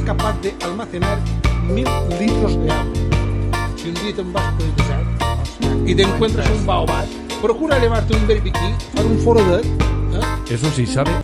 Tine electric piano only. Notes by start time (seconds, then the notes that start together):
Already playing: C4 D4 F4 A4
1.69 G4 C5
1.86 D5
2.11 C5 F5
2.25 A#3 D4 F4
2.31 A4
5.60 A#3 C#4
5.64 F4 G#4
8.94 C4 D#4 G4
8.99 A4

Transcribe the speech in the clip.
capaz de almacenar mil litros de agua. Si un día te vas por el desierto O sea, que y te encuentras un baobab, procura llevarte un barbequí, far un foradet. Eh? Eso sí sabe